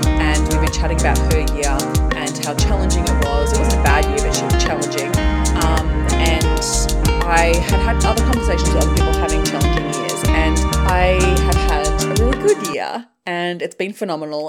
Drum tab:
HH |x--xx--xxx-xx--x|x--xx--xxx-xx--x|x--xx--xxx-xxx-x|x--xx--xxx-xx--x|
SH |x-xxx-xxx-xxx-xx|x-xxx-xxx-xxx-xx|x-xxx-xxx-xxx-xx|x-xxx-xxx-xxx-xx|
SD |----r--------r--|----r--------r--|----r--------r--|----r--------r--|
BD |o---o---o---o---|o---o---o---o---|o---o---o---o---|o---o---o---o---|

HH |x--xx--xxx-xx--x|
SH |x-xxx-xxx-xxx-xx|
SD |----r--------r--|
BD |o---o---o---o---|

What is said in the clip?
And we've been chatting about her year and how challenging it was. It wasn't a bad year, but challenging. Um, and I had had other conversations with other people having challenging years, and I have had a really good year and it's been phenomenal.